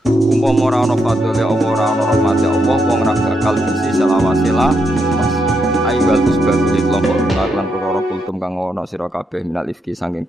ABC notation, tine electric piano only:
X:1
M:4/4
L:1/8
Q:"Swing 16ths" 1/4=116
K:Emix
V:1 name="Tine electric piano"
[A,,B,CEF]8 | [F,,A,CEG]6- [F,,A,CEG] [G,CDF]- | [G,CDF]6- [G,CDF] [G,CDF]- | [G,CDF]4 z4 |]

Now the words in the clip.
Umpama ora ana fadhole Allah ora ana rahmate Allah wong ora bakal bersih selawase la was. Ayuhal usbatu he kelompok bima lan perkara kultum kang ana sira kabeh minal ifki saking